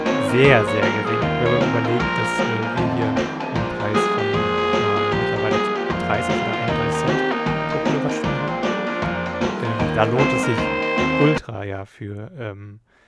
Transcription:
Already playing: A#1
0.05 D#3 A#3 C4 C#4 G4 C#5 D#5 G5 A#5, snare, ride
0.28 D#3 A#3 C#4 G4 A#4 D#5 G5 A#5, muted upright bass stroke, ride
0.32 A#3
0.43 A#1 A#2 F3 G#3 D4 F4 G#4 D5 F5 A#5, kick, ride
0.66 G#3 D4 F4 C#5 D5 F5 A#5, snare, ride
0.81 A#2 F3 G3 G#3 A#4 D5 F5 A#5, snare, ride
0.86 D4 F4
1.05 A#2 F3 D4 F4 G#4 D5 F5 A#5, muted upright bass stroke, ride
1.10 G#3
1.21 D#2 D#3 A#3 C#4 F4 G4 D#5 G5 A#5, kick, ride
1.44 A#3 C#4 G4 C#5 D#5 G5 A#5, ride
1.60 D#3 A#3 C4 C#4 A#4 D#5 G5 A#5, snare, ride
1.84 D#3 A#3 C#4 F4 G4 D#5 G5 A#5, muted upright bass stroke, ride
1.98 A#1 A#2 F3 G#3 D4 F4 A#4 D5 F5 A#5, kick, ride
2.23 G#3 D4 F4 D5 F5 A#5, ride
2.37 A#2 F3 G3 G#3 D4 F4 D5 F5 G#5, snare, ride
2.61 A#2 F3 G#3 D4 F4 D5 F5 G#5, muted upright bass stroke, ride
2.76 F1 F2 C3 D#3 A3 D#4 C5 F5 A5, kick, ride
2.80 F4
3.01 A3 D#4 F4 C5 F5 A5, ride
3.05 D#3
3.15 F2 D3 D#3 A3 C5 F5 G5, kick, snare, ride
3.20 F4
3.40 F2 C3 D#3 A3 D#4 F4 C5 F5 A5, muted upright bass stroke, ride
3.55 A#1 A#2 F3 G#3 D4 F4 D5 F5 A#5, kick, ride
3.79 G#3 D4 F4 D5 F5 A#5, ride
3.94 A#2 F3 G3 G#3 D4 F4 G#4 D5 F5 G5, snare, ride
4.18 A#2 F3 G#3 D4 F4 G4 D5 F5 G#5, muted upright bass stroke, ride
4.33 F1 A#2 F3 G#3 D4 F4 G#4 D5 F5 C6, kick, ride
4.56 G#3 D4 F4 D5 F5 A#5, snare, ride
4.71 A#2 F3 G3 G#3 D5 F5 A#5, snare, ride
4.96 A#2 F3 G#3 D4 F4 D5 F5 A#5, muted upright bass stroke, ride
5.11 A#1 A#2 F3 G#3 D4 F4 G4 D5 F5 A#5, kick, ride
5.35 G#3 D4 F4 G4 D5 F5 A#5, ride
5.50 A#2 F3 G3 G#3 D4 F4 G#4 D5 F5 A#5, snare, ride
5.73 A#2 F3 G#3 D4 F4 G4 D5 F5 G5, muted upright bass stroke, snare, ride
5.85 A#2 F3 G4
5.89 F1 A#2 F3 G#3 D4 F4 D5 F5 A#5, kick, ride
6.13 G#3 D4 D5 F5 A#5, ride
6.28 A#2 F3 G3 G#3 D4 F4 D5 F5 A#5, snare, ride
6.51 A#2 F3 G#3 D4 F4 D5 F5 C6, muted upright bass stroke, ride
6.67 D#2 D#3 A#3 C#4 D#4 G4 D#5 G5 A#5, kick, ride
6.91 A#3 C#4 D#4 G4 D#5 G5 A#5, snare, ride
7.05 D#3 A#3 C4 D#5 G5 A#5, snare, ride
7.09 G4
7.30 D#3 A#3 C#4 D#4 G4 D#5 G5 A#5, muted upright bass stroke, ride
7.45 A#1 D#3 A#3 C#4 G4 D#5 G5 A#5, kick, ride
7.69 A#3 C#4 G4 D#5 G5 C6, ride
7.84 D#3 A#3 C4 C#4 G4 D#5 G5 A#5, snare, ride
8.08 D#3 A#3 C#4 G4 D#5 G5 A#5, muted upright bass stroke, ride
8.23 A#1 A#2 F3 G#3 D4 F4 D5 F5 A#5, kick, snare, ride
8.47 C4 F4 D5 F5 A#5, ride
8.62 A#2 F3 G3 G#3 D4 F4 D5 F5 A#5, snare, ride
8.86 A#2 F3 G#3 D4 F4 D5 F5 A#5, muted upright bass stroke, snare, ride
9.02 F1 A#2 F3 G#3 D4 F4 D5 F5 A#5, kick, ride
9.16 D4
9.25 G#3 C4 D4 F4 D5 F5 A#5, ride
9.34 D4
9.40 A#2 F3 G3 G#3 D4 F4 D5 F5 A#5, kick, snare, ride
9.64 A#2 F3 G#3 D4 F4 D5 F5 A#5, muted upright bass stroke, ride
9.78 D#2 D#3 A#3 C#4 D#5 G5 A#5, kick, snare, ride
9.83 G4
10.03 C#4 G4 D#5 G5 C#6, muted upright bass stroke, ride
10.07 A#3
10.17 C2 D#3 A#3 C4 C#4 C5 D#5 G5 A#5, snare, ride
10.21 G4
10.42 D#3 A#3 C#4 G4 A#4 D#5 G5 A#5, muted upright bass stroke, ride
10.46 A#3
10.57 C#2 D#3 A#3 C#4 G4 C5 D#5 G5 A#5, kick, ride
10.81 C#4 G4 D#5 G5 C6, muted upright bass stroke, ride
10.86 A#3
10.96 D#2 D#3 A#3 C4 C#4 G4 D#5 G5 C6, snare, ride
11.19 D#3 A#3 C#4 G4 D#5 G5 C6, muted upright bass stroke, ride
11.35 E3 E5

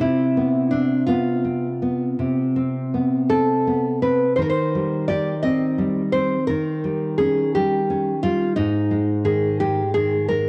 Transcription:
0.00 C3 E4
0.37 B3
0.71 C4 D4
1.07 B3 F4
1.44 C4
1.82 B3
2.19 C3
2.56 C4
2.94 B3
3.30 C4 A4
3.67 B3
4.02 C4 B4
4.36 D#3 C5
4.42 A#4
4.50 C5
4.75 G3
5.08 G4 D5
5.43 C4 D#5
5.78 G3
6.12 C4 C5
6.47 D#3 A#4
6.84 G3
7.18 C#4 G#4
7.55 G3 G4
7.90 C#4
8.23 G3 F4
8.56 G#2 D#4
8.91 G#3
9.25 D#3 G#4
9.60 G#3 G4
9.94 D#3 G#4
10.29 G#3 A#4

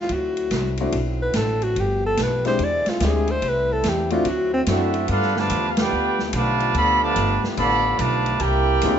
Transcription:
Already playing: E4 F4
0.09 D2 D3 F#3 C4, kick, ride
0.13 F#4
0.37 ride
0.51 C2, kick, snare, hi-hat pedal, ride
0.77 A3 C4 D4 E4 F#4, ride
0.92 B1, kick, ride
1.22 B4
1.33 A1 A4, kick, snare, hi-hat pedal, ride
1.62 F#4, ride
1.76 G1 F3 A3 B3 G4, kick, ride
2.06 A4
2.17 B1, kick, snare, hi-hat pedal, ride
2.23 B4
2.45 G#3 C4 D4 E4 G4 C5, snare, ride
2.59 E2 D3 G#3 C4 E4, kick, ride
2.64 D5
2.86 F4, muted upright bass stroke, snare, ride
3.00 D2 G#3 C4 D4 E4 G4, kick, snare, hi-hat pedal, ride
3.06 G#4
3.27 C5, ride
3.42 C2 C3 G3 A3, kick, ride
3.48 B4
3.72 A4
3.83 E2, kick, snare, hi-hat pedal, ride
3.89 G4
4.10 A3 C4 D4 E4 F4 F#4, ride
4.25 D2 D3 F#3 C4 F#4, kick, ride
4.54 C4
4.66 F#2 A3 C4 D4 E4 F#4 A4 E5, kick, snare, hi-hat pedal, ride
4.94 ride
5.08 G2 A3 B3 D4 F4 G4 A4 B4 F5, kick, ride
5.22 snare
5.36 D3 F3 A3 F4 B4 D5 A5, snare
5.50 E2, kick, hi-hat pedal, ride
5.69 F5
5.77 B3 D4 F4 G4 B4 D5 G5, snare, ride
5.92 D2
6.19 snare
6.33 B1 D3 F3 A3 F4 B4 D5 A5, kick, hi-hat pedal, ride
6.60 ride
6.74 D2 D3 F3 B3 A4 D5 F5 B5, kick, ride
7.01 D3 F3 A3 F4 B4 D5 A5
7.16 G1, kick, hi-hat pedal, ride
7.44 muted upright bass stroke, snare
7.56 A1 D3 F3 B3 A4 D5 F5 B5, kick, ride
7.99 B1 D3 F3 A3 F4 B4 D5 A5, kick, hi-hat pedal, ride
8.26 ride
8.40 C2 D3 A#3 C4 E4 G4 A#4 D5 G5, kick, ride
8.81 D2 B3 C#4 D#4 F4 G#4, kick, snare, hi-hat pedal, ride

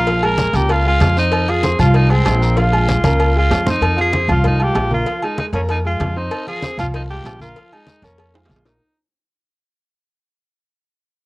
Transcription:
Already playing: A#1 F4
0.07 F3 F4 F5, cowbell, high conga, low agogo, long guiro
0.22 G#3 G#4 A#4 G#5, high conga, low agogo
0.38 cowbell, high conga, low timbale, short guiro
0.53 C#2 A#3 G4 A#4 A#5, cowbell, high conga, low agogo, short guiro
0.69 F4, cowbell, high conga, low agogo, long guiro
0.85 G#3 F4 G#4 G#5, high conga
1.00 F2, cowbell, high conga, low timbale, low agogo, short guiro
1.16 C4 D#4 C5 C6, short guiro
1.32 cowbell, high conga, low agogo, long guiro
1.47 F3 F4 G#4 F5, high conga, low agogo
1.63 C4 C5 C6, cowbell, high conga, low timbale, short guiro
1.79 C2 F3 F4 F5, high conga, low conga, low agogo, short guiro
1.94 D#4, cowbell, high conga, low agogo, long guiro
2.10 G#3 C4 G#4 G#5, high conga, low agogo
2.26 A#1, cowbell, high conga, low timbale, low agogo, short guiro
2.41 A#3 A#4 A#5, short guiro
2.57 F3 F4 F5, cowbell, high conga, low agogo, long guiro
2.72 G#3 G#4 G#5, high conga, low agogo
2.88 cowbell, high conga, low timbale, short guiro
3.04 C#2 A#3 A#4 A#5, cowbell, high conga, low agogo, short guiro
3.20 cowbell, low agogo, long guiro
3.36 G#3 F4 G#4 G#5
3.50 F2, cowbell, low timbale, low agogo, short guiro
3.66 C4 D#4 C5 C6, low conga, short guiro
3.81 F2, cowbell, high conga, low agogo
3.96 F3 F4 G#4 F5, high conga, low agogo
4.12 C4 C5 C6, cowbell, high conga, low timbale
4.28 C2 F3 F4 F5, high conga, low conga, low agogo
4.44 D#4, cowbell, high conga, low conga, low agogo
4.60 G#3 F4 G4 F5, high conga, low agogo
4.75 A#1, cowbell, high conga, low timbale, low agogo
4.90 A#3 F4 A#4 A#5, high conga
5.06 F3 F4 F5, cowbell, high conga, low agogo
5.22 G#3 D#4 G#4 G#5, high conga, low agogo
5.38 D#4, cowbell, high conga, low timbale
5.53 F2 A#3 C#4 A#4 A#5, cowbell, high conga, low agogo
5.69 D#4, cowbell, high conga, low agogo
5.85 G#3 F4 G#4 G#5, high conga
6.00 F2, cowbell, high conga, low timbale, low agogo
6.16 C4 D#4 C5 C6, high conga
6.31 cowbell, high conga, low agogo, long guiro
6.47 F3 F4 G#4 F5, high conga, low agogo
6.62 C4 C5 C6, cowbell, high conga, low timbale, short guiro
6.78 C2 F3 F4 F5, high conga, low conga, low agogo, short guiro
6.94 D#4, cowbell, low agogo, long guiro
7.10 G#3 F4 G4 F5, high conga, low agogo
7.24 A#1, cowbell, high conga, low timbale, low agogo, short guiro
7.40 A#3 F4 A#4 A#5, high conga, short guiro
7.56 F3 F4 F5, cowbell, high conga, low agogo, long guiro
7.72 G#3 D#4 G#4 G#5, high conga, low agogo
7.87 cowbell, high conga, low timbale, short guiro
8.02 F2 A#3 C#4 A#4 A#5, cowbell, high conga, low agogo, short guiro
8.18 cowbell, high bongo, high conga, low agogo, long guiro
8.34 G#3 F4 G#4 G#5, high bongo, high conga, high timbale
8.46 A#1, high conga, low timbale
8.50 cowbell, low agogo, short guiro
8.56 low timbale
8.65 A#3 D#4 A#4 A#5, low bongo, low timbale, short guiro

